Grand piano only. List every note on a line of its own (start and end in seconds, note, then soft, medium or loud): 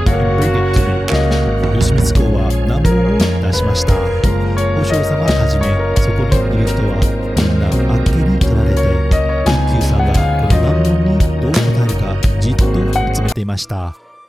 0.06 0.13 A3 medium
0.06 0.96 F#4 medium
0.06 0.96 C#5 medium
0.06 0.96 F5 medium
0.13 0.99 A#3 medium
1.09 1.99 A#3 medium
1.09 2.00 F#4 medium
1.09 2.01 D#5 medium
1.09 1.99 F5 medium
2.15 4.20 F3 soft
2.15 4.20 G#3 soft
2.15 4.20 C#4 soft
2.84 3.56 A#4 medium
3.53 3.89 B4 medium
3.88 4.22 A#4 medium
4.23 5.24 F3 soft
4.23 5.24 G#3 soft
4.23 5.25 A#3 medium
4.23 4.56 A#4 medium
4.56 4.93 C#5 medium
4.90 4.98 D#5 medium
5.26 5.63 D#5 medium
5.61 5.78 C#5 medium
5.79 5.98 A#4 medium
5.96 6.33 C#5 medium
6.31 6.78 F#3 soft
6.31 6.79 A#3 soft
6.31 6.79 C4 medium
6.31 6.39 C5 medium
6.66 7.67 A#4 medium
7.71 8.03 F#3 soft
7.71 8.03 A#3 soft
7.71 8.03 C4 medium
8.40 8.87 F#3 soft
8.40 8.87 A#3 soft
8.40 8.88 C#4 medium
8.77 9.12 C#5 medium
9.12 9.17 D#5 medium
9.29 9.47 C#5 medium
9.45 9.92 F3 soft
9.45 9.92 B3 soft
9.45 9.92 D#4 medium
9.45 10.00 G#5 medium
9.99 10.17 F#5 medium
10.17 10.49 F5 medium
10.51 10.97 F#3 soft
10.51 10.97 C#4 soft
10.51 10.97 F4 medium
10.51 11.51 D#5 medium
12.60 13.32 A#3 soft
12.60 13.32 C4 soft
12.60 13.32 F#4 medium
12.96 13.31 F#5 medium